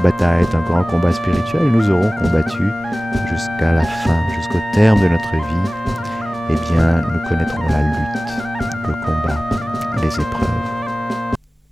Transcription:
0.00 11.35 A#2 medium
0.00 11.35 A#3 medium
0.00 0.76 C5 medium
0.19 snare medium
0.42 concert bass drum medium
0.42 snare medium
0.65 snare soft
0.76 0.80 F5 medium
0.80 0.89 D#5 medium
0.88 1.80 D5 loud
0.88 snare soft
1.10 snare medium
1.33 concert bass drum medium
1.33 snare loud
1.78 2.12 F5 loud
1.78 snare soft
2.01 snare medium
2.12 2.17 G5 medium
2.17 2.46 F5 loud
2.24 concert bass drum medium
2.24 snare loud
2.46 2.54 D#5 medium
2.46 2.50 G5 medium
2.46 snare medium
2.54 2.84 F5 medium
2.84 2.93 G#5 medium
2.92 3.80 G5 loud
2.92 snare medium
3.15 concert bass drum medium
3.15 snare medium
3.37 snare soft
3.60 snare soft
3.80 4.07 G#5 loud
3.80 3.84 A#5 loud
3.80 snare medium
4.05 5.39 A#5 loud
4.05 concert bass drum medium
4.05 snare loud
4.28 snare medium
4.51 snare medium
4.73 snare medium
4.96 concert bass drum medium
4.96 snare loud
5.19 snare soft
5.39 5.68 C5 medium
5.39 5.43 C6 medium
5.39 snare soft
5.64 5.73 D5 medium
5.64 snare medium
5.73 5.98 C5 medium
5.87 concert bass drum medium
5.87 snare medium
5.98 6.03 A#4 medium
6.03 6.22 C5 medium
6.10 snare soft
6.22 6.26 F5 medium
6.26 6.33 D#5 medium
6.33 6.79 D5 medium
6.33 snare soft
6.55 snare medium
6.78 6.89 F5 medium
6.78 concert bass drum medium
6.78 snare medium
6.89 6.94 G5 medium
6.94 7.03 F5 medium
7.03 7.09 D#5 medium
7.09 7.24 F5 medium
7.23 7.57 G5 medium
7.23 snare soft
7.47 snare medium
7.57 7.61 C6 medium
7.61 7.68 A#5 medium
7.68 8.14 G#5 loud
7.68 concert bass drum medium
7.68 snare medium
7.92 snare medium
8.14 8.25 G5 medium
8.14 snare medium
8.25 8.29 G#5 medium
8.29 8.40 G5 medium
8.38 8.45 F5 medium
8.38 snare medium
8.45 8.55 G5 loud
8.55 8.59 A#5 medium
8.59 8.69 F5 medium
8.59 concert bass drum soft
8.59 snare medium
8.69 8.74 G5 medium
8.74 8.84 F5 medium
8.83 8.89 D#5 medium
8.83 snare soft
8.89 9.04 F5 medium
9.04 9.28 D#5 loud
9.04 snare soft
9.28 9.36 F5 medium
9.28 9.31 G5 medium
9.28 snare medium
9.36 9.58 D#5 medium
9.51 concert bass drum medium
9.51 snare medium
9.58 9.67 D5 medium
9.58 9.61 F5 medium
9.67 9.92 D#5 medium
9.74 snare medium
9.92 9.97 F5 medium
9.97 10.14 D5 medium
9.97 snare medium
10.14 10.19 F5 medium
10.19 10.83 C5 medium
10.19 snare medium
10.42 concert bass drum medium
10.42 snare medium
10.64 snare soft
10.83 10.87 D5 medium
10.87 11.35 C5 medium
10.87 snare soft
11.10 snare medium

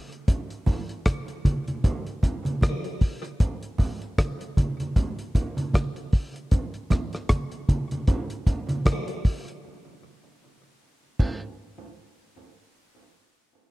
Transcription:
0.12 closed hi-hat soft
0.28 kick loud
0.28 closed hi-hat loud
0.28 low conga medium
0.50 closed hi-hat medium
0.66 kick medium
0.66 open hi-hat medium
0.66 low conga medium
0.89 closed hi-hat soft
1.06 kick loud
1.06 cross-stick loud
1.06 closed hi-hat medium
1.06 high conga soft
1.28 closed hi-hat soft
1.45 kick medium
1.45 closed hi-hat medium
1.45 high conga medium
1.68 closed hi-hat medium
1.68 high conga medium
1.84 kick loud
1.84 closed hi-hat medium
1.84 low conga medium
2.07 closed hi-hat medium
2.23 kick medium
2.23 closed hi-hat medium
2.23 low conga medium
2.45 closed hi-hat medium
2.45 high conga medium
2.61 kick loud
2.61 cross-stick loud
2.61 closed hi-hat medium
2.61 high conga medium
2.84 closed hi-hat soft
3.01 kick loud
3.01 open hi-hat medium
3.24 closed hi-hat soft
3.40 kick loud
3.40 closed hi-hat loud
3.40 low conga medium
3.63 closed hi-hat medium
3.78 kick medium
3.78 open hi-hat medium
3.78 low conga medium
4.02 closed hi-hat soft
4.18 kick loud
4.18 cross-stick loud
4.18 closed hi-hat medium
4.18 high conga soft
4.41 closed hi-hat soft
4.57 kick medium
4.57 closed hi-hat medium
4.57 high conga medium
4.80 closed hi-hat medium
4.80 high conga medium
4.96 kick loud
4.96 closed hi-hat medium
4.96 low conga medium
5.19 closed hi-hat medium
5.35 kick medium
5.35 closed hi-hat medium
5.35 low conga medium
5.57 closed hi-hat medium
5.57 high conga medium
5.73 kick loud
5.73 cross-stick loud
5.73 closed hi-hat medium
5.73 high conga medium
5.96 closed hi-hat soft
6.13 kick loud
6.13 open hi-hat medium
6.36 closed hi-hat medium
6.51 kick loud
6.51 closed hi-hat medium
6.51 low conga medium
6.74 closed hi-hat soft
6.90 kick medium
6.90 cross-stick medium
6.90 closed hi-hat medium
6.90 low conga medium
7.13 cross-stick medium
7.13 closed hi-hat soft
7.29 kick loud
7.29 cross-stick loud
7.29 closed hi-hat loud
7.29 high conga soft
7.51 closed hi-hat soft
7.69 kick medium
7.69 closed hi-hat medium
7.69 high conga medium
7.91 closed hi-hat medium
7.91 high conga medium
8.07 kick loud
8.07 closed hi-hat medium
8.07 low conga medium
8.30 closed hi-hat medium
8.47 kick medium
8.47 closed hi-hat medium
8.47 low conga medium
8.69 closed hi-hat medium
8.69 high conga medium
8.85 kick loud
8.85 cross-stick loud
8.85 closed hi-hat medium
8.85 high conga medium
9.08 closed hi-hat soft
9.25 kick loud
9.25 open hi-hat medium
9.48 closed hi-hat medium
11.19 kick medium
11.19 crash medium
11.19 low conga medium

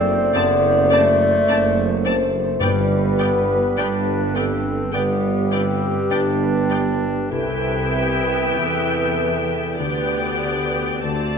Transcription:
0.00 0.20 F#1 medium
0.00 0.20 F#2 medium
0.00 0.33 F#2 medium
0.00 0.18 A3 medium
0.00 2.57 A3 medium
0.00 0.33 C4 medium
0.00 0.90 C4 medium
0.00 1.47 D4 medium
0.00 2.04 A4 medium
0.00 2.33 C5 medium
0.00 1.87 D5 loud
0.33 1.34 F#1 medium
0.33 1.34 F#2 medium
0.33 2.66 F#2 medium
0.33 0.94 B3 medium
0.33 0.43 C4 medium
0.33 0.41 D5 medium
0.33 0.43 A5 medium
0.90 2.35 A3 medium
0.90 2.65 C4 medium
0.90 0.99 C4 medium
0.90 0.98 D5 medium
0.90 1.01 A5 medium
1.48 2.47 F#1 medium
1.48 2.48 F#1 medium
1.48 2.47 F#2 medium
1.48 1.57 C4 medium
1.48 3.76 D4 medium
1.48 1.56 D5 medium
1.48 1.57 A5 medium
2.04 2.13 C4 medium
2.04 2.66 A4 medium
2.04 2.60 C5 medium
2.04 2.13 D5 medium
2.04 2.13 A5 medium
2.60 3.63 G1 medium
2.60 3.64 G1 medium
2.60 4.31 G2 medium
2.60 3.63 G2 medium
2.60 6.51 G2 medium
2.60 4.62 G3 medium
2.60 3.22 G3 medium
2.60 2.69 B3 medium
2.60 4.35 B4 medium
2.60 4.89 B4 medium
2.60 2.69 D5 medium
2.60 2.69 G5 medium
3.18 5.50 B3 soft
3.18 3.28 B3 medium
3.18 3.80 B3 medium
3.18 3.26 D5 medium
3.18 3.27 G5 soft
3.77 4.79 G1 medium
3.77 4.80 G1 medium
3.77 4.79 G2 medium
3.77 3.87 B3 medium
3.77 6.09 D4 soft
3.77 4.38 D4 medium
3.77 3.85 D5 medium
3.77 3.86 G5 medium
4.34 4.43 B3 medium
4.34 4.95 C4 medium
4.34 6.69 G4 soft
4.34 4.93 A4 medium
4.34 4.43 D5 soft
4.34 4.44 G5 soft
4.92 5.96 G1 medium
4.92 5.97 G1 medium
4.92 5.97 G2 medium
4.92 7.36 D3 soft
4.92 7.32 G3 medium
4.92 5.02 B3 soft
4.92 5.54 B3 medium
4.92 7.30 G4 medium
4.92 7.27 B4 medium
4.92 5.02 D5 medium
4.92 5.01 G5 medium
5.51 7.94 B3 soft
5.51 5.60 B3 soft
5.51 6.13 C4 medium
5.51 5.60 D5 medium
5.51 5.59 G5 soft
6.10 7.16 G1 medium
6.10 7.16 G2 medium
6.10 6.20 B3 medium
6.10 7.36 D4 soft
6.10 7.31 D4 medium
6.10 6.18 D5 medium
6.10 6.19 G5 soft
6.70 6.78 B3 soft
6.70 9.18 G4 soft
6.70 6.78 D5 soft
6.70 6.79 G5 soft
7.30 8.55 C2 medium
7.30 8.60 C2 medium
7.30 8.54 C3 medium
7.30 9.84 C3 medium
7.30 9.79 E3 medium
7.30 9.75 B3 medium
7.30 8.61 E4 medium
7.30 7.95 A4 medium
7.30 9.54 B4 medium
7.30 9.75 E5 medium
7.30 9.75 G5 medium
7.95 11.09 B3 soft
7.95 8.29 G4 medium
8.29 8.60 E4 medium
8.59 9.81 E2 soft
8.59 9.79 E2 soft
8.59 9.79 E3 soft
8.59 9.50 C4 medium
8.59 9.84 E4 soft
8.59 9.77 A4 medium
9.19 10.40 G4 soft
9.78 11.03 D2 soft
9.78 11.03 D3 soft
9.78 11.02 D3 soft
9.78 11.01 B3 soft
9.78 11.05 B3 medium
9.78 11.04 G4 medium
9.78 11.01 B4 soft
9.78 11.02 D5 soft
9.78 11.02 G5 soft
10.41 11.38 D4 soft
10.41 11.09 G4 soft
11.03 11.38 D2 soft
11.03 11.38 D3 soft
11.03 11.38 A3 soft
11.03 11.38 C4 soft
11.03 11.38 F#4 medium
11.03 11.38 C5 soft
11.03 11.38 D5 soft
11.03 11.38 A5 soft

